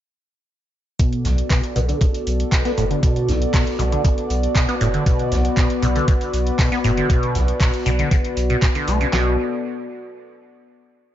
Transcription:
0.99 1.26 B2 medium
0.99 9.09 B3 medium
0.99 9.09 F#4 medium
0.99 5.02 A4 medium
0.99 9.09 D5 medium
0.99 kick loud
0.99 closed hi-hat medium
1.13 closed hi-hat soft
1.24 1.42 B1 loud
1.24 1.36 B1 medium
1.24 snare medium
1.24 closed hi-hat medium
1.24 open hi-hat loud
1.38 closed hi-hat soft
1.50 1.61 B2 medium
1.50 kick loud
1.50 snare loud
1.50 clap loud
1.50 closed hi-hat medium
1.64 closed hi-hat soft
1.76 1.93 B1 medium
1.76 1.80 B2 loud
1.76 closed hi-hat medium
1.76 open hi-hat loud
1.88 1.99 D3 medium
1.88 closed hi-hat soft
2.01 2.06 C#3 medium
2.01 kick loud
2.01 closed hi-hat medium
2.14 closed hi-hat soft
2.27 2.44 B1 medium
2.27 closed hi-hat medium
2.27 open hi-hat loud
2.40 closed hi-hat soft
2.52 2.63 B2 medium
2.52 kick loud
2.52 snare loud
2.52 clap loud
2.52 closed hi-hat medium
2.65 2.72 B3 loud
2.65 snare medium
2.65 closed hi-hat soft
2.77 2.95 F#1 medium
2.77 2.85 A2 medium
2.77 closed hi-hat medium
2.77 open hi-hat loud
2.90 3.01 D3 medium
2.90 closed hi-hat soft
3.03 3.30 B2 medium
3.03 kick loud
3.03 closed hi-hat medium
3.16 closed hi-hat soft
3.28 3.39 B1 medium
3.28 3.45 B1 medium
3.28 snare medium
3.28 closed hi-hat medium
3.28 open hi-hat loud
3.42 closed hi-hat soft
3.53 3.64 B2 medium
3.53 kick loud
3.53 snare loud
3.53 clap loud
3.53 closed hi-hat medium
3.53 open hi-hat medium
3.67 closed hi-hat soft
3.79 3.96 B1 medium
3.79 3.83 B2 loud
3.79 closed hi-hat medium
3.79 open hi-hat loud
3.92 4.02 D3 medium
3.92 closed hi-hat soft
4.04 4.09 C#3 medium
4.04 kick loud
4.04 closed hi-hat medium
4.18 closed hi-hat soft
4.30 4.47 B1 medium
4.30 closed hi-hat medium
4.30 open hi-hat loud
4.43 closed hi-hat soft
4.55 4.66 B2 medium
4.55 kick loud
4.55 snare loud
4.55 clap loud
4.55 closed hi-hat medium
4.68 4.75 B3 loud
4.68 closed hi-hat soft
4.81 4.98 F#1 medium
4.81 4.88 A2 medium
4.81 closed hi-hat medium
4.81 open hi-hat loud
4.94 5.04 D3 medium
4.94 closed hi-hat soft
5.06 5.33 B2 medium
5.06 9.09 B4 medium
5.06 kick loud
5.06 closed hi-hat medium
5.19 closed hi-hat soft
5.32 5.43 B1 medium
5.32 5.49 B1 medium
5.32 snare medium
5.32 closed hi-hat medium
5.32 open hi-hat loud
5.45 closed hi-hat soft
5.57 5.68 B2 medium
5.57 kick loud
5.57 snare loud
5.57 clap loud
5.57 closed hi-hat medium
5.70 closed hi-hat soft
5.82 6.00 B1 medium
5.82 5.87 B2 loud
5.82 closed hi-hat medium
5.82 open hi-hat loud
5.96 6.06 D3 medium
5.96 closed hi-hat soft
6.08 6.12 C#3 medium
6.08 kick loud
6.08 closed hi-hat medium
6.21 closed hi-hat soft
6.33 6.51 B1 medium
6.33 closed hi-hat medium
6.33 open hi-hat loud
6.47 closed hi-hat soft
6.59 6.70 B2 medium
6.59 kick loud
6.59 snare loud
6.59 clap loud
6.59 closed hi-hat medium
6.72 6.79 B3 loud
6.72 snare medium
6.72 closed hi-hat soft
6.84 7.01 F#1 medium
6.84 6.91 A2 loud
6.84 closed hi-hat medium
6.84 open hi-hat loud
6.97 7.08 D3 medium
6.97 closed hi-hat soft
7.10 7.37 B2 medium
7.10 kick loud
7.10 closed hi-hat medium
7.23 closed hi-hat soft
7.35 7.46 B1 medium
7.35 7.52 B1 medium
7.35 snare soft
7.35 closed hi-hat medium
7.35 open hi-hat loud
7.48 closed hi-hat soft
7.60 7.71 B2 medium
7.60 kick loud
7.60 snare loud
7.60 clap loud
7.60 closed hi-hat medium
7.60 open hi-hat medium
7.74 closed hi-hat soft
7.86 8.03 B1 medium
7.86 7.90 B2 loud
7.86 closed hi-hat medium
7.86 open hi-hat loud
7.99 8.09 D3 medium
7.99 closed hi-hat soft
8.11 8.16 C#3 medium
8.11 kick loud
8.11 closed hi-hat medium
8.24 closed hi-hat soft
8.37 8.54 B1 medium
8.37 closed hi-hat medium
8.37 open hi-hat loud
8.50 8.57 B2 medium
8.50 closed hi-hat soft
8.62 8.67 B2 loud
8.62 kick loud
8.62 snare loud
8.62 clap loud
8.62 closed hi-hat medium
8.75 8.89 D3 medium
8.75 closed hi-hat soft
8.88 9.05 B1 medium
8.88 8.98 A3 medium
8.88 closed hi-hat medium
8.88 open hi-hat loud
9.01 9.08 C#3 medium
9.01 open hi-hat medium
9.13 9.37 B1 loud
9.13 9.37 B2 medium
9.13 9.37 B3 medium
9.13 9.37 F#4 medium
9.13 9.37 A4 medium
9.13 9.37 D5 medium
9.13 snare loud
9.13 clap medium

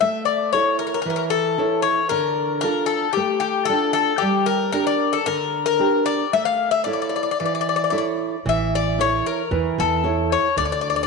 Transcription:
0.01 0.52 A3 medium
0.01 0.25 E5 medium
0.25 0.51 D5 medium
0.53 0.96 E4 soft
0.53 0.96 A4 soft
0.53 0.79 C#5 medium
0.53 0.96 C#5 medium
0.79 0.86 A#4 medium
0.87 0.93 A#4 medium
0.94 1.01 A#4 medium
1.02 1.57 E3 medium
1.02 1.09 A#4 medium
1.10 1.15 A#4 medium
1.16 1.24 A#4 medium
1.30 1.82 A4 medium
1.58 2.01 E4 medium
1.58 2.01 A4 soft
1.58 2.01 C#5 soft
1.82 2.08 C#5 medium
2.09 2.63 D3 medium
2.09 2.60 A#4 medium
2.61 3.06 D4 soft
2.61 3.06 F4 soft
2.61 3.07 A4 medium
2.61 2.86 A#4 medium
2.86 3.13 A4 medium
3.13 3.68 A3 medium
3.13 3.39 G4 medium
3.40 3.66 G4 medium
3.65 4.12 D4 medium
3.65 3.92 A4 medium
3.70 4.12 F4 soft
3.70 4.12 A4 medium
3.93 4.22 A4 medium
4.18 4.73 G3 medium
4.18 4.45 G4 medium
4.46 4.71 A#4 medium
4.72 5.16 D4 soft
4.72 5.17 G4 soft
4.72 4.86 A#4 medium
4.72 5.17 A#4 medium
4.87 5.15 D5 medium
5.13 5.26 A4 medium
5.26 5.79 D3 medium
5.26 5.64 A#4 loud
5.66 6.05 A#4 medium
5.79 6.23 D4 soft
5.79 6.23 G4 soft
5.79 6.23 A#4 medium
6.06 6.33 D5 loud
6.33 6.85 A3 medium
6.33 6.45 E5 medium
6.45 6.71 F5 medium
6.71 6.84 E5 medium
6.84 7.29 E4 soft
6.84 7.29 A4 soft
6.84 7.30 C#5 medium
6.84 6.92 D5 medium
6.93 7.01 D5 medium
7.02 7.08 D5 medium
7.09 7.15 D5 medium
7.16 7.22 D5 medium
7.23 7.30 D5 medium
7.31 7.39 D5 medium
7.40 7.91 E3 medium
7.40 7.44 D5 medium
7.46 7.53 D5 medium
7.55 7.60 D5 medium
7.61 7.68 D5 medium
7.69 7.75 D5 medium
7.76 7.83 D5 medium
7.84 7.89 D5 soft
7.90 8.35 E4 soft
7.90 8.35 A4 soft
7.90 8.35 C#5 soft
7.90 7.97 D5 medium
7.98 8.05 D5 medium
8.46 9.20 A1 medium
8.46 8.97 E3 medium
8.46 8.75 E5 medium
8.75 8.99 D5 medium
8.98 9.41 E4 soft
8.98 9.41 A4 soft
8.98 9.42 C#5 medium
8.98 9.24 C#5 medium
9.26 9.75 A#4 medium
9.51 9.70 E2 medium
9.51 10.03 E3 medium
9.78 10.34 E2 medium
9.78 10.34 A4 medium
10.04 10.47 E4 medium
10.04 10.47 A4 soft
10.04 10.47 C#5 medium
10.32 10.57 C#5 medium
10.56 11.06 D2 medium
10.56 11.06 D3 medium
10.56 10.64 D5 loud
10.65 10.71 D5 medium
10.72 10.80 D5 medium
10.81 10.88 D5 medium
10.90 10.95 D5 medium
10.96 11.02 D5 medium
11.03 11.06 D5 medium

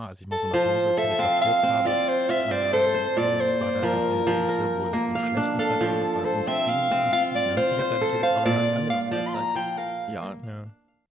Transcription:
0.32 0.52 A4 medium
0.53 2.87 F3 medium
0.53 0.99 C5 medium
0.97 2.29 A4 medium
0.97 1.21 E5 medium
1.19 1.63 C4 medium
1.19 1.41 F5 medium
1.42 1.88 F5 medium
1.63 3.43 C4 medium
1.85 2.29 F4 medium
1.85 2.10 D5 medium
2.08 2.32 C5 medium
2.29 3.80 F4 medium
2.29 2.53 E5 medium
2.51 2.94 C5 medium
2.51 2.72 D5 medium
2.73 3.23 A4 medium
2.73 3.19 C5 medium
2.94 4.13 C5 medium
3.17 5.51 A#2 medium
3.17 3.42 D5 medium
3.40 3.86 C5 medium
3.61 4.72 D5 soft
3.83 4.26 F3 medium
3.83 5.16 A#4 medium
4.27 5.79 F3 medium
4.49 5.76 A#4 medium
4.93 6.31 A#3 medium
5.15 5.58 F5 medium
5.37 7.05 D4 medium
5.59 6.26 A4 medium
5.59 6.59 F5 medium
5.81 8.15 F3 medium
6.25 7.57 A4 soft
6.25 6.49 C5 medium
6.47 6.91 C4 medium
6.47 6.71 E5 medium
6.69 7.12 F5 medium
6.91 8.71 C4 medium
7.13 7.57 F4 medium
7.13 7.23 F5 medium
7.36 7.56 D5 medium
7.57 9.08 F4 medium
7.57 8.19 C5 medium
7.79 8.23 C5 medium
8.01 8.52 A4 medium
8.23 9.42 C5 medium
8.23 8.44 F5 medium
8.46 10.80 A#2 medium
8.46 8.86 D5 medium
8.89 10.00 D5 soft
8.89 9.00 F5 medium
9.11 9.54 F3 medium
9.11 9.29 D5 medium
9.28 9.36 C6 medium
9.34 9.56 A#5 medium
9.55 11.06 F3 medium
9.55 9.79 G5 medium
9.78 11.05 A#4 medium
9.78 10.27 F5 medium
10.22 11.06 A#3 medium
10.43 10.88 F5 medium
10.66 11.06 D4 medium
10.88 11.06 F5 medium

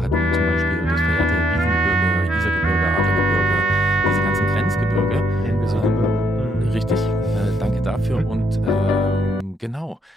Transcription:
0.00 0.12 B1 loud
0.00 0.14 A3 medium
0.00 0.12 B3 medium
0.00 0.12 D4 medium
0.00 0.14 F#4 medium
0.00 0.13 A4 loud
0.00 0.13 B4 medium
0.11 0.71 E2 loud
0.11 1.15 E3 medium
0.11 2.95 E3 medium
0.11 0.27 G3 medium
0.11 0.27 B3 medium
0.11 2.95 B3 medium
0.11 0.27 D4 medium
0.11 5.79 D4 medium
0.11 0.80 D4 medium
0.11 0.27 E4 medium
0.11 2.95 E4 medium
0.11 0.28 B4 medium
0.31 0.99 G3 medium
0.31 0.99 B3 medium
0.31 0.99 D4 medium
0.31 1.00 E4 medium
0.31 1.00 B4 medium
0.84 1.13 E2 medium
0.84 1.52 D4 loud
1.18 1.49 E2 loud
1.18 2.27 E3 medium
1.18 2.28 B3 medium
1.18 2.28 D4 medium
1.18 2.28 E4 medium
1.18 2.28 B4 medium
1.55 1.84 E2 medium
1.55 2.23 F#4 loud
1.91 2.27 F#2 loud
2.27 2.56 E2 loud
2.27 2.65 E4 medium
2.63 2.92 E2 loud
2.63 5.48 F#4 loud
2.97 3.56 G1 loud
2.97 4.01 G2 medium
2.97 3.13 G3 medium
2.97 5.81 G3 medium
2.97 3.13 B3 medium
2.97 3.13 D4 medium
2.97 3.13 F#4 medium
2.97 5.81 F#4 medium
2.97 5.81 B4 medium
2.97 3.13 B4 medium
3.17 3.85 G3 medium
3.17 3.85 B3 medium
3.17 3.85 D4 medium
3.17 3.85 F#4 medium
3.17 3.85 B4 medium
3.69 3.98 G1 loud
4.04 4.34 G1 loud
4.04 4.72 G3 medium
4.04 4.73 B3 medium
4.04 4.73 D4 medium
4.04 4.73 F#4 medium
4.04 4.73 B4 loud
4.41 4.70 G1 loud
4.76 5.05 A1 medium
4.95 5.63 G3 medium
4.95 5.63 B3 medium
4.95 5.63 D4 medium
4.95 5.64 F#4 medium
4.95 5.64 B4 medium
5.12 5.41 G1 loud
5.47 5.77 G1 loud
5.83 6.41 A1 loud
5.83 6.86 A2 medium
5.83 8.66 A3 medium
5.83 5.98 C4 medium
5.83 8.66 C4 medium
5.83 8.66 E4 medium
5.83 5.99 E4 medium
5.83 5.99 A4 loud
6.02 6.70 C4 medium
6.02 6.71 E4 medium
6.02 6.71 A4 loud
6.54 6.83 A1 medium
6.90 7.19 A1 loud
6.90 7.99 C4 loud
6.90 7.99 E4 medium
6.90 7.99 A4 loud
7.26 7.55 A1 loud
7.61 7.91 B1 medium
7.97 8.26 A1 loud
8.33 8.62 A1 loud
8.67 9.27 G1 loud
8.67 9.40 G2 medium
8.67 9.40 G3 medium
8.67 8.83 B3 medium
8.67 8.83 D4 medium
8.67 9.40 D4 medium
8.67 8.83 F#4 medium
8.67 8.84 G4 medium
8.67 9.40 B4 medium
8.67 8.84 D5 medium
8.67 9.40 F#5 medium
8.87 9.40 B3 loud
8.87 9.40 D4 medium
8.87 9.40 F#4 medium
8.87 9.40 G4 medium
8.87 9.40 D5 loud

